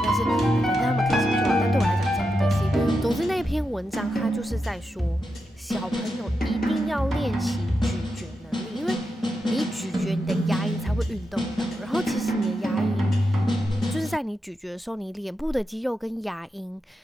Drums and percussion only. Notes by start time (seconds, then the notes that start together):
0.04 kick, ride
0.39 kick, hi-hat pedal, ride
0.74 kick, ride
1.10 kick, hi-hat pedal, ride
1.31 snare, ride
1.45 kick, ride
1.80 kick, hi-hat pedal, ride
2.02 snare, ride
2.16 kick
2.51 kick, hi-hat pedal, ride
2.74 ride
2.87 snare
3.09 snare
3.22 hi-hat pedal
3.44 kick
3.93 hi-hat pedal, high tom
4.15 high tom
4.51 kick
4.63 hi-hat pedal
4.99 kick
5.21 snare
5.35 hi-hat pedal
5.70 snare
5.92 snare
6.05 snare, hi-hat pedal
6.27 kick
6.41 high tom
6.62 high tom
6.75 hi-hat pedal, high tom
6.98 kick
7.11 floor tom
7.33 floor tom
7.46 snare, hi-hat pedal
7.68 kick
7.82 snare
8.04 snare
8.16 hi-hat pedal
8.52 snare
8.74 snare
8.87 snare, hi-hat pedal
9.23 snare
9.45 snare
9.58 snare, hi-hat pedal
9.80 snare
9.94 mid tom
10.29 hi-hat pedal, mid tom
10.51 snare
10.65 snare
10.86 kick
11.00 hi-hat pedal
11.36 snare
11.58 snare
11.71 hi-hat pedal
11.93 snare
12.07 high tom
12.28 high tom
12.41 hi-hat pedal
12.64 high tom
12.77 floor tom
12.99 floor tom
13.11 hi-hat pedal
13.34 floor tom
13.47 snare
13.70 snare
13.81 snare, hi-hat pedal
14.04 snare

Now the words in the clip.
但是啊，反正他们开心就好。但对我来讲，真的不可思议。总之那篇文章，他就是在说，小朋友一定要练习咀嚼能力，因为你咀嚼，你的牙龈才会运动到。然后其实你的牙龈，就是在你咀嚼的时候，你脸部的肌肉跟牙龈。